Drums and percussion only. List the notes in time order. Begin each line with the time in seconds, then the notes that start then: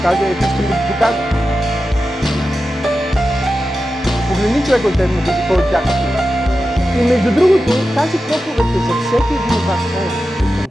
0.10 ride
0.40 snare, ride
0.71 ride
1.01 snare, ride
1.31 kick, ride
1.62 ride
1.92 kick, ride
2.22 snare, ride
2.53 ride
2.83 ride
3.13 kick, ride
3.43 ride
3.74 ride
4.04 snare, ride
4.34 ride
4.64 snare, ride
4.95 kick, ride
5.25 ride
5.55 kick, ride
5.86 snare, ride
6.17 ride
6.46 kick, ride
6.77 kick, ride
7.07 ride
7.37 ride
7.67 snare, ride
7.98 ride
8.28 snare, ride
8.58 kick, ride
8.89 ride
9.18 kick, ride
9.49 snare, ride
9.79 ride
10.09 ride
10.40 kick, ride